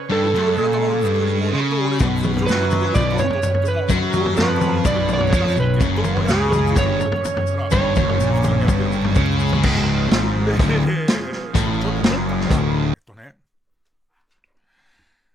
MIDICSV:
0, 0, Header, 1, 6, 480
1, 0, Start_track
1, 0, Tempo, 476569
1, 107, Time_signature, 4, 2, 24, 8
1, 13032, End_track
2, 0, Start_track
2, 0, Title_t, "Electric slide guitar"
2, 0, Program_c, 0, 29
2, 119, Note_on_c, 0, 69, 89
2, 1504, Note_off_c, 0, 69, 0
2, 2482, Note_on_c, 0, 71, 91
2, 2966, Note_on_c, 0, 74, 98
2, 2982, Note_off_c, 0, 71, 0
2, 3192, Note_off_c, 0, 74, 0
2, 3214, Note_on_c, 0, 73, 103
2, 3707, Note_off_c, 0, 73, 0
2, 3708, Note_on_c, 0, 71, 78
2, 3924, Note_off_c, 0, 71, 0
2, 4408, Note_on_c, 0, 71, 90
2, 4856, Note_off_c, 0, 71, 0
2, 4894, Note_on_c, 0, 74, 112
2, 5140, Note_off_c, 0, 74, 0
2, 5171, Note_on_c, 0, 73, 106
2, 5637, Note_on_c, 0, 71, 69
2, 5646, Note_off_c, 0, 73, 0
2, 5849, Note_off_c, 0, 71, 0
2, 6349, Note_on_c, 0, 68, 88
2, 6831, Note_on_c, 0, 73, 107
2, 6836, Note_off_c, 0, 68, 0
2, 7762, Note_off_c, 0, 73, 0
2, 7774, Note_on_c, 0, 73, 105
2, 8721, Note_off_c, 0, 73, 0
2, 8721, Note_on_c, 0, 71, 105
2, 9178, Note_off_c, 0, 71, 0
2, 13032, End_track
3, 0, Start_track
3, 0, Title_t, "Transistor combo organ"
3, 0, Program_c, 1, 18
3, 0, Note_on_c, 1, 49, 65
3, 0, Note_on_c, 1, 73, 73
3, 84, Note_on_c, 1, 61, 59
3, 1975, Note_off_c, 1, 73, 0
3, 2019, Note_on_c, 1, 71, 69
3, 5801, Note_off_c, 1, 61, 0
3, 5816, Note_off_c, 1, 71, 0
3, 5822, Note_on_c, 1, 61, 61
3, 5823, Note_on_c, 1, 73, 75
3, 9646, Note_off_c, 1, 61, 0
3, 9647, Note_off_c, 1, 73, 0
3, 9663, Note_off_c, 1, 49, 0
3, 9695, Note_on_c, 1, 53, 68
3, 9705, Note_on_c, 1, 68, 67
3, 9706, Note_on_c, 1, 61, 57
3, 13032, Note_off_c, 1, 53, 0
3, 13032, Note_off_c, 1, 61, 0
3, 13032, Note_off_c, 1, 68, 0
3, 13032, End_track
4, 0, Start_track
4, 0, Title_t, "Distorted electric guitar"
4, 0, Program_c, 2, 30
4, 94, Note_on_c, 2, 43, 105
4, 332, Note_off_c, 2, 43, 0
4, 340, Note_on_c, 2, 42, 94
4, 574, Note_off_c, 2, 42, 0
4, 578, Note_on_c, 2, 46, 104
4, 1059, Note_off_c, 2, 46, 0
4, 1059, Note_on_c, 2, 43, 103
4, 1530, Note_off_c, 2, 43, 0
4, 1533, Note_on_c, 2, 49, 97
4, 2007, Note_off_c, 2, 49, 0
4, 2013, Note_on_c, 2, 47, 99
4, 2481, Note_on_c, 2, 54, 97
4, 2486, Note_off_c, 2, 47, 0
4, 2959, Note_off_c, 2, 54, 0
4, 2969, Note_on_c, 2, 47, 99
4, 3204, Note_off_c, 2, 47, 0
4, 3913, Note_on_c, 2, 54, 110
4, 4386, Note_on_c, 2, 53, 101
4, 4395, Note_off_c, 2, 54, 0
4, 4872, Note_off_c, 2, 53, 0
4, 4883, Note_on_c, 2, 47, 102
4, 5358, Note_on_c, 2, 53, 98
4, 5361, Note_off_c, 2, 47, 0
4, 5598, Note_off_c, 2, 53, 0
4, 5603, Note_on_c, 2, 47, 71
4, 5800, Note_off_c, 2, 47, 0
4, 5840, Note_on_c, 2, 42, 100
4, 6320, Note_off_c, 2, 42, 0
4, 6324, Note_on_c, 2, 49, 101
4, 6801, Note_on_c, 2, 43, 105
4, 6802, Note_off_c, 2, 49, 0
4, 7041, Note_off_c, 2, 43, 0
4, 7771, Note_on_c, 2, 43, 101
4, 8004, Note_off_c, 2, 43, 0
4, 8008, Note_on_c, 2, 42, 93
4, 8245, Note_off_c, 2, 42, 0
4, 8249, Note_on_c, 2, 46, 105
4, 8727, Note_off_c, 2, 46, 0
4, 8738, Note_on_c, 2, 43, 107
4, 9212, Note_off_c, 2, 43, 0
4, 9213, Note_on_c, 2, 49, 107
4, 9690, Note_off_c, 2, 49, 0
4, 9696, Note_on_c, 2, 37, 105
4, 10171, Note_off_c, 2, 37, 0
4, 10175, Note_on_c, 2, 44, 101
4, 10650, Note_off_c, 2, 44, 0
4, 10654, Note_on_c, 2, 38, 109
4, 10892, Note_off_c, 2, 38, 0
4, 11623, Note_on_c, 2, 45, 110
4, 12097, Note_off_c, 2, 45, 0
4, 12110, Note_on_c, 2, 42, 108
4, 12594, Note_off_c, 2, 42, 0
4, 12594, Note_on_c, 2, 38, 111
4, 13032, Note_off_c, 2, 38, 0
4, 13032, End_track
5, 0, Start_track
5, 0, Title_t, "Fingered electric bass"
5, 0, Program_c, 3, 33
5, 2017, Note_on_c, 3, 35, 83
5, 2462, Note_off_c, 3, 35, 0
5, 2499, Note_on_c, 3, 42, 95
5, 2942, Note_off_c, 3, 42, 0
5, 2983, Note_on_c, 3, 35, 95
5, 3201, Note_off_c, 3, 35, 0
5, 3932, Note_on_c, 3, 42, 86
5, 4378, Note_off_c, 3, 42, 0
5, 4408, Note_on_c, 3, 41, 94
5, 4856, Note_off_c, 3, 41, 0
5, 4885, Note_on_c, 3, 35, 85
5, 5335, Note_off_c, 3, 35, 0
5, 5368, Note_on_c, 3, 41, 85
5, 5593, Note_off_c, 3, 41, 0
5, 5599, Note_on_c, 3, 35, 77
5, 5829, Note_off_c, 3, 35, 0
5, 5849, Note_on_c, 3, 30, 97
5, 6298, Note_off_c, 3, 30, 0
5, 6327, Note_on_c, 3, 37, 97
5, 6777, Note_off_c, 3, 37, 0
5, 6812, Note_on_c, 3, 31, 93
5, 7036, Note_off_c, 3, 31, 0
5, 7785, Note_on_c, 3, 31, 93
5, 8005, Note_off_c, 3, 31, 0
5, 8024, Note_on_c, 3, 30, 85
5, 8244, Note_off_c, 3, 30, 0
5, 8265, Note_on_c, 3, 34, 90
5, 8709, Note_off_c, 3, 34, 0
5, 8749, Note_on_c, 3, 31, 89
5, 9191, Note_off_c, 3, 31, 0
5, 9225, Note_on_c, 3, 37, 85
5, 9670, Note_off_c, 3, 37, 0
5, 9708, Note_on_c, 3, 25, 83
5, 10152, Note_off_c, 3, 25, 0
5, 10184, Note_on_c, 3, 32, 91
5, 10630, Note_off_c, 3, 32, 0
5, 10668, Note_on_c, 3, 26, 92
5, 10889, Note_off_c, 3, 26, 0
5, 11632, Note_on_c, 3, 33, 94
5, 12076, Note_off_c, 3, 33, 0
5, 12112, Note_on_c, 3, 30, 95
5, 12556, Note_off_c, 3, 30, 0
5, 12597, Note_on_c, 3, 26, 92
5, 13032, Note_off_c, 3, 26, 0
5, 13032, End_track
6, 0, Start_track
6, 0, Title_t, "Drums"
6, 2006, Note_on_c, 9, 82, 85
6, 2020, Note_on_c, 9, 36, 105
6, 2020, Note_on_c, 9, 43, 73
6, 2107, Note_off_c, 9, 82, 0
6, 2120, Note_off_c, 9, 36, 0
6, 2121, Note_off_c, 9, 43, 0
6, 2247, Note_on_c, 9, 82, 70
6, 2261, Note_on_c, 9, 43, 72
6, 2261, Note_on_c, 9, 47, 81
6, 2347, Note_off_c, 9, 82, 0
6, 2362, Note_off_c, 9, 43, 0
6, 2362, Note_off_c, 9, 47, 0
6, 2381, Note_on_c, 9, 43, 79
6, 2482, Note_off_c, 9, 43, 0
6, 2501, Note_on_c, 9, 82, 84
6, 2517, Note_on_c, 9, 38, 78
6, 2602, Note_off_c, 9, 82, 0
6, 2617, Note_off_c, 9, 38, 0
6, 2724, Note_on_c, 9, 82, 66
6, 2743, Note_on_c, 9, 43, 79
6, 2743, Note_on_c, 9, 47, 74
6, 2825, Note_off_c, 9, 82, 0
6, 2844, Note_off_c, 9, 43, 0
6, 2844, Note_off_c, 9, 47, 0
6, 2968, Note_on_c, 9, 82, 85
6, 2976, Note_on_c, 9, 36, 104
6, 2983, Note_on_c, 9, 43, 85
6, 3069, Note_off_c, 9, 82, 0
6, 3077, Note_off_c, 9, 36, 0
6, 3083, Note_off_c, 9, 43, 0
6, 3204, Note_on_c, 9, 82, 75
6, 3217, Note_on_c, 9, 43, 73
6, 3305, Note_off_c, 9, 82, 0
6, 3318, Note_off_c, 9, 43, 0
6, 3327, Note_on_c, 9, 43, 88
6, 3428, Note_off_c, 9, 43, 0
6, 3451, Note_on_c, 9, 82, 97
6, 3454, Note_on_c, 9, 43, 90
6, 3552, Note_off_c, 9, 82, 0
6, 3555, Note_off_c, 9, 43, 0
6, 3569, Note_on_c, 9, 43, 73
6, 3670, Note_off_c, 9, 43, 0
6, 3679, Note_on_c, 9, 82, 73
6, 3780, Note_off_c, 9, 82, 0
6, 3920, Note_on_c, 9, 82, 103
6, 3925, Note_on_c, 9, 36, 97
6, 3926, Note_on_c, 9, 43, 77
6, 4021, Note_off_c, 9, 82, 0
6, 4026, Note_off_c, 9, 36, 0
6, 4026, Note_off_c, 9, 43, 0
6, 4159, Note_on_c, 9, 82, 75
6, 4165, Note_on_c, 9, 43, 79
6, 4165, Note_on_c, 9, 47, 74
6, 4260, Note_off_c, 9, 82, 0
6, 4266, Note_off_c, 9, 43, 0
6, 4266, Note_off_c, 9, 47, 0
6, 4288, Note_on_c, 9, 43, 92
6, 4389, Note_off_c, 9, 43, 0
6, 4399, Note_on_c, 9, 82, 102
6, 4419, Note_on_c, 9, 38, 82
6, 4500, Note_off_c, 9, 82, 0
6, 4520, Note_off_c, 9, 38, 0
6, 4645, Note_on_c, 9, 43, 76
6, 4645, Note_on_c, 9, 47, 75
6, 4645, Note_on_c, 9, 82, 75
6, 4746, Note_off_c, 9, 43, 0
6, 4746, Note_off_c, 9, 47, 0
6, 4746, Note_off_c, 9, 82, 0
6, 4884, Note_on_c, 9, 36, 104
6, 4885, Note_on_c, 9, 43, 85
6, 4885, Note_on_c, 9, 82, 99
6, 4985, Note_off_c, 9, 36, 0
6, 4985, Note_off_c, 9, 43, 0
6, 4986, Note_off_c, 9, 82, 0
6, 5122, Note_on_c, 9, 82, 75
6, 5123, Note_on_c, 9, 43, 80
6, 5222, Note_off_c, 9, 82, 0
6, 5224, Note_off_c, 9, 43, 0
6, 5241, Note_on_c, 9, 43, 86
6, 5342, Note_off_c, 9, 43, 0
6, 5361, Note_on_c, 9, 43, 87
6, 5365, Note_on_c, 9, 36, 107
6, 5369, Note_on_c, 9, 82, 94
6, 5462, Note_off_c, 9, 43, 0
6, 5466, Note_off_c, 9, 36, 0
6, 5470, Note_off_c, 9, 82, 0
6, 5483, Note_on_c, 9, 43, 75
6, 5583, Note_off_c, 9, 43, 0
6, 5605, Note_on_c, 9, 82, 75
6, 5706, Note_off_c, 9, 82, 0
6, 5848, Note_on_c, 9, 36, 104
6, 5848, Note_on_c, 9, 43, 80
6, 5849, Note_on_c, 9, 82, 101
6, 5949, Note_off_c, 9, 36, 0
6, 5949, Note_off_c, 9, 43, 0
6, 5950, Note_off_c, 9, 82, 0
6, 6085, Note_on_c, 9, 43, 81
6, 6085, Note_on_c, 9, 47, 79
6, 6087, Note_on_c, 9, 82, 78
6, 6186, Note_off_c, 9, 43, 0
6, 6186, Note_off_c, 9, 47, 0
6, 6187, Note_off_c, 9, 82, 0
6, 6209, Note_on_c, 9, 43, 81
6, 6310, Note_off_c, 9, 43, 0
6, 6328, Note_on_c, 9, 82, 93
6, 6334, Note_on_c, 9, 38, 81
6, 6428, Note_off_c, 9, 82, 0
6, 6435, Note_off_c, 9, 38, 0
6, 6568, Note_on_c, 9, 43, 82
6, 6568, Note_on_c, 9, 47, 77
6, 6575, Note_on_c, 9, 82, 76
6, 6668, Note_off_c, 9, 43, 0
6, 6668, Note_off_c, 9, 47, 0
6, 6676, Note_off_c, 9, 82, 0
6, 6804, Note_on_c, 9, 43, 83
6, 6812, Note_on_c, 9, 36, 110
6, 6814, Note_on_c, 9, 82, 98
6, 6904, Note_off_c, 9, 43, 0
6, 6913, Note_off_c, 9, 36, 0
6, 6914, Note_off_c, 9, 82, 0
6, 7054, Note_on_c, 9, 82, 77
6, 7057, Note_on_c, 9, 43, 75
6, 7155, Note_off_c, 9, 82, 0
6, 7158, Note_off_c, 9, 43, 0
6, 7171, Note_on_c, 9, 43, 93
6, 7271, Note_off_c, 9, 43, 0
6, 7299, Note_on_c, 9, 82, 96
6, 7303, Note_on_c, 9, 43, 89
6, 7400, Note_off_c, 9, 82, 0
6, 7404, Note_off_c, 9, 43, 0
6, 7421, Note_on_c, 9, 43, 84
6, 7521, Note_on_c, 9, 82, 71
6, 7522, Note_off_c, 9, 43, 0
6, 7622, Note_off_c, 9, 82, 0
6, 7763, Note_on_c, 9, 82, 96
6, 7783, Note_on_c, 9, 36, 95
6, 7790, Note_on_c, 9, 43, 88
6, 7863, Note_off_c, 9, 82, 0
6, 7884, Note_off_c, 9, 36, 0
6, 7891, Note_off_c, 9, 43, 0
6, 8011, Note_on_c, 9, 82, 74
6, 8025, Note_on_c, 9, 36, 104
6, 8028, Note_on_c, 9, 47, 79
6, 8111, Note_off_c, 9, 82, 0
6, 8126, Note_off_c, 9, 36, 0
6, 8129, Note_off_c, 9, 47, 0
6, 8151, Note_on_c, 9, 43, 85
6, 8252, Note_off_c, 9, 43, 0
6, 8260, Note_on_c, 9, 82, 90
6, 8361, Note_off_c, 9, 82, 0
6, 8500, Note_on_c, 9, 82, 65
6, 8503, Note_on_c, 9, 43, 84
6, 8503, Note_on_c, 9, 47, 74
6, 8601, Note_off_c, 9, 82, 0
6, 8604, Note_off_c, 9, 43, 0
6, 8604, Note_off_c, 9, 47, 0
6, 8746, Note_on_c, 9, 36, 103
6, 8750, Note_on_c, 9, 43, 84
6, 8751, Note_on_c, 9, 82, 91
6, 8846, Note_off_c, 9, 36, 0
6, 8851, Note_off_c, 9, 43, 0
6, 8852, Note_off_c, 9, 82, 0
6, 8985, Note_on_c, 9, 82, 75
6, 9085, Note_off_c, 9, 82, 0
6, 9109, Note_on_c, 9, 43, 92
6, 9210, Note_off_c, 9, 43, 0
6, 9217, Note_on_c, 9, 82, 90
6, 9226, Note_on_c, 9, 36, 110
6, 9226, Note_on_c, 9, 43, 89
6, 9318, Note_off_c, 9, 82, 0
6, 9327, Note_off_c, 9, 36, 0
6, 9327, Note_off_c, 9, 43, 0
6, 9460, Note_on_c, 9, 82, 63
6, 9560, Note_off_c, 9, 82, 0
6, 9595, Note_on_c, 9, 43, 77
6, 9595, Note_on_c, 9, 47, 82
6, 9696, Note_off_c, 9, 43, 0
6, 9696, Note_off_c, 9, 47, 0
6, 9703, Note_on_c, 9, 49, 108
6, 9707, Note_on_c, 9, 36, 104
6, 9804, Note_off_c, 9, 49, 0
6, 9807, Note_off_c, 9, 36, 0
6, 10185, Note_on_c, 9, 42, 76
6, 10191, Note_on_c, 9, 38, 107
6, 10286, Note_off_c, 9, 42, 0
6, 10292, Note_off_c, 9, 38, 0
6, 10671, Note_on_c, 9, 36, 116
6, 10673, Note_on_c, 9, 42, 70
6, 10772, Note_off_c, 9, 36, 0
6, 10774, Note_off_c, 9, 42, 0
6, 11158, Note_on_c, 9, 42, 68
6, 11164, Note_on_c, 9, 38, 107
6, 11258, Note_off_c, 9, 42, 0
6, 11264, Note_off_c, 9, 38, 0
6, 11403, Note_on_c, 9, 38, 33
6, 11504, Note_off_c, 9, 38, 0
6, 11634, Note_on_c, 9, 36, 104
6, 11636, Note_on_c, 9, 42, 66
6, 11734, Note_off_c, 9, 36, 0
6, 11737, Note_off_c, 9, 42, 0
6, 12125, Note_on_c, 9, 42, 70
6, 12131, Note_on_c, 9, 38, 114
6, 12226, Note_off_c, 9, 42, 0
6, 12232, Note_off_c, 9, 38, 0
6, 12494, Note_on_c, 9, 38, 35
6, 12595, Note_off_c, 9, 38, 0
6, 12595, Note_on_c, 9, 36, 108
6, 12601, Note_on_c, 9, 42, 70
6, 12696, Note_off_c, 9, 36, 0
6, 12701, Note_off_c, 9, 42, 0
6, 13032, End_track
0, 0, End_of_file